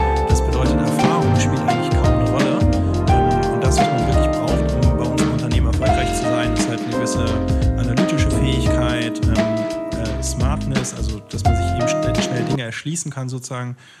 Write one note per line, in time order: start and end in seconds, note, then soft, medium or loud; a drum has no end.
0.00 0.22 C#2 medium
0.00 0.26 F3 medium
0.00 0.28 F3 medium
0.00 0.26 G3 soft
0.00 0.29 G3 medium
0.00 0.27 B3 medium
0.00 0.28 B3 medium
0.00 0.29 G4 loud
0.00 0.96 A4 medium
0.00 0.31 G#5 medium
0.00 0.96 A5 loud
0.16 closed hi-hat medium
0.16 shaker soft
0.29 0.74 C2 loud
0.29 2.71 C3 medium
0.29 2.71 D#3 medium
0.29 2.71 A#3 medium
0.29 2.71 C4 loud
0.29 kick loud
0.29 closed hi-hat medium
0.29 shaker medium
0.51 closed hi-hat medium
0.51 shaker soft
0.63 1.13 D#3 medium
0.63 1.14 A#3 medium
0.63 1.14 D4 medium
0.63 closed hi-hat medium
0.63 shaker soft
0.86 closed hi-hat medium
0.86 shaker soft
0.99 1.65 G4 medium
0.99 1.71 G5 loud
0.99 finger snap medium
0.99 muted upright bass stroke soft
0.99 closed hi-hat medium
0.99 shaker medium
1.04 finger snap medium
1.04 snare loud
1.21 1.49 G1 loud
1.21 closed hi-hat medium
1.21 shaker soft
1.25 snare soft
1.34 closed hi-hat medium
1.34 shaker medium
1.55 closed hi-hat soft
1.55 shaker soft
1.68 2.02 F4 medium
1.68 2.01 F5 loud
1.68 snare soft
1.68 closed hi-hat medium
1.68 shaker medium
1.91 kick loud
1.91 closed hi-hat soft
1.91 shaker medium
2.04 2.31 A1 medium
2.04 3.05 D#4 medium
2.04 3.11 D#5 loud
2.04 kick medium
2.04 closed hi-hat medium
2.04 shaker soft
2.26 closed hi-hat soft
2.26 shaker medium
2.39 2.70 D#3 medium
2.39 2.70 A#3 soft
2.39 2.71 D5 medium
2.39 finger snap medium
2.39 snare loud
2.39 closed hi-hat medium
2.39 shaker medium
2.41 finger snap medium
2.60 2.71 G1 loud
2.60 kick loud
2.60 closed hi-hat soft
2.60 shaker medium
2.72 3.45 F1 loud
2.72 4.45 D#3 medium
2.72 4.45 G3 medium
2.72 5.83 A3 medium
2.72 4.46 F4 medium
2.72 closed hi-hat medium
2.72 shaker medium
2.94 closed hi-hat medium
2.94 shaker soft
3.07 3.75 G4 medium
3.07 3.80 G5 loud
3.07 kick loud
3.07 closed hi-hat medium
3.07 shaker medium
3.31 closed hi-hat medium
3.31 shaker soft
3.43 closed hi-hat medium
3.43 shaker soft
3.65 kick loud
3.65 closed hi-hat medium
3.65 shaker soft
3.77 4.28 D#3 medium
3.77 4.29 G3 medium
3.77 4.29 A3 medium
3.77 4.29 D4 medium
3.77 4.12 F4 medium
3.77 4.14 F5 loud
3.77 finger snap medium
3.77 muted upright bass stroke medium
3.77 snare loud
3.77 closed hi-hat medium
3.77 shaker medium
3.81 finger snap medium
3.98 4.28 C2 medium
3.98 snare soft
3.98 closed hi-hat medium
3.98 shaker soft
4.12 5.50 D#4 medium
4.12 5.49 D#5 medium
4.12 kick medium
4.12 closed hi-hat medium
4.12 shaker medium
4.33 closed hi-hat medium
4.33 shaker soft
4.47 4.76 C2 medium
4.47 5.85 C3 loud
4.47 5.85 D#3 medium
4.47 5.84 D#3 medium
4.47 5.84 A3 medium
4.47 5.86 D#4 medium
4.47 snare soft
4.47 closed hi-hat medium
4.47 shaker medium
4.52 5.85 D5 medium
4.69 closed hi-hat soft
4.69 shaker soft
4.83 5.19 D#2 medium
4.83 kick loud
4.83 closed hi-hat medium
4.83 shaker soft
5.04 closed hi-hat soft
5.04 shaker soft
5.18 5.35 D2 loud
5.18 finger snap medium
5.18 snare medium
5.18 closed hi-hat medium
5.18 shaker medium
5.39 closed hi-hat soft
5.39 shaker soft
5.51 5.70 C2 medium
5.51 closed hi-hat medium
5.51 mid tom loud
5.51 shaker soft
5.73 5.85 D#2 medium
5.73 closed hi-hat medium
5.73 floor tom loud
5.73 shaker soft
5.82 5.87 E5 medium
5.86 6.14 F1 medium
5.86 6.88 G3 soft
5.86 6.88 A3 soft
5.86 6.23 D#4 medium
5.86 6.21 F4 medium
5.86 6.24 F5 medium
5.86 kick loud
5.86 closed hi-hat medium
5.86 crash medium
5.86 shaker medium
6.09 closed hi-hat soft
6.09 shaker soft
6.22 6.89 D#4 medium
6.22 6.95 D#5 loud
6.22 closed hi-hat medium
6.43 6.55 A1 medium
6.43 closed hi-hat soft
6.43 shaker soft
6.56 finger snap medium
6.56 snare medium
6.56 closed hi-hat medium
6.56 shaker medium
6.60 finger snap medium
6.78 snare soft
6.78 closed hi-hat medium
6.78 shaker soft
6.92 7.24 G3 soft
6.92 7.24 A3 soft
6.92 7.94 C4 medium
6.92 7.25 D#4 soft
6.92 8.00 C5 medium
6.92 muted upright bass stroke soft
6.92 closed hi-hat medium
6.92 shaker soft
7.12 7.52 F1 medium
7.12 closed hi-hat soft
7.12 shaker soft
7.27 snare soft
7.27 closed hi-hat medium
7.27 shaker medium
7.48 kick medium
7.48 closed hi-hat soft
7.48 shaker soft
7.62 7.89 A1 medium
7.62 kick medium
7.62 closed hi-hat medium
7.62 shaker soft
7.83 closed hi-hat soft
7.83 shaker soft
7.97 8.63 D#4 medium
7.97 8.65 D#5 medium
7.97 finger snap medium
7.97 muted upright bass stroke soft
7.97 snare loud
7.97 closed hi-hat medium
7.97 shaker medium
8.18 8.34 G1 medium
8.18 kick medium
8.18 closed hi-hat soft
8.18 shaker soft
8.30 8.87 C2 medium
8.30 9.32 G#3 soft
8.30 9.32 A#3 soft
8.30 9.33 E4 medium
8.30 closed hi-hat medium
8.30 shaker soft
8.52 closed hi-hat soft
8.52 shaker soft
8.66 9.33 D#4 medium
8.66 9.32 D#5 medium
8.66 kick medium
8.66 closed hi-hat medium
8.66 shaker medium
8.88 closed hi-hat soft
8.88 shaker soft
9.02 closed hi-hat medium
9.23 9.33 G#1 medium
9.23 kick medium
9.23 closed hi-hat soft
9.23 shaker soft
9.36 11.07 E4 medium
9.36 11.07 E5 medium
9.36 finger snap medium
9.36 snare loud
9.36 closed hi-hat medium
9.36 shaker medium
9.40 finger snap medium
9.57 snare soft
9.57 closed hi-hat soft
9.57 shaker soft
9.70 muted upright bass stroke soft
9.70 closed hi-hat medium
9.70 shaker medium
9.92 10.30 C2 loud
9.92 closed hi-hat soft
9.92 shaker soft
10.05 snare soft
10.05 closed hi-hat medium
10.05 shaker medium
10.26 closed hi-hat soft
10.26 shaker soft
10.40 10.68 G#1 medium
10.40 kick medium
10.40 closed hi-hat medium
10.40 shaker soft
10.61 closed hi-hat soft
10.61 shaker soft
10.75 finger snap medium
10.75 muted upright bass stroke soft
10.75 snare medium
10.75 closed hi-hat medium
10.75 shaker medium
10.96 11.09 C2 medium
10.96 closed hi-hat soft
10.96 shaker soft
11.09 closed hi-hat medium
11.09 shaker soft
11.31 11.43 F#1 medium
11.31 closed hi-hat soft
11.31 shaker soft
11.45 11.72 F1 loud
11.45 12.56 D#3 medium
11.45 12.56 G3 medium
11.45 12.56 C4 medium
11.45 12.56 F4 medium
11.45 11.79 F4 medium
11.45 11.81 F5 medium
11.45 kick loud
11.45 closed hi-hat medium
11.45 shaker medium
11.67 closed hi-hat soft
11.67 shaker soft
11.79 12.50 D#4 medium
11.79 12.56 D#5 medium
11.79 closed hi-hat medium
12.02 12.13 A1 medium
12.02 closed hi-hat soft
12.02 shaker soft
12.15 finger snap medium
12.15 snare medium
12.15 closed hi-hat medium
12.15 shaker medium
12.19 finger snap medium
12.36 snare soft
12.36 closed hi-hat soft
12.36 shaker soft
12.50 12.56 G3 medium
12.50 12.56 A3 soft
12.50 12.56 D#4 medium
12.50 muted upright bass stroke soft
12.50 closed hi-hat medium
12.50 shaker medium